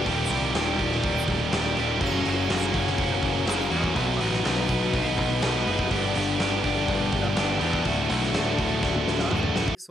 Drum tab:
CC |----------------|x---------------|----------------|----------------|
HH |o-o-o-o-o-o-o-o-|--o-o-o-o-o-o-o-|o-o-o-o-o-o-o-o-|o-o-o-o-o-o-o-o-|
SD |----o--o----o---|----o--o----o---|---oo-------o---|----o-------o---|
T1 |----------------|----------------|----------------|----------------|
T2 |----------------|----------------|----------------|----------------|
BD |o-----o-o-o-----|o-----o-o-o----o|o-----o-o-o----o|o-----o-o-o----o|

CC |----------------|
HH |o-o-o-o---------|
SD |---oo---o-oo--o-|
T1 |---------o------|
T2 |------------oo--|
BD |o-----o-o------o|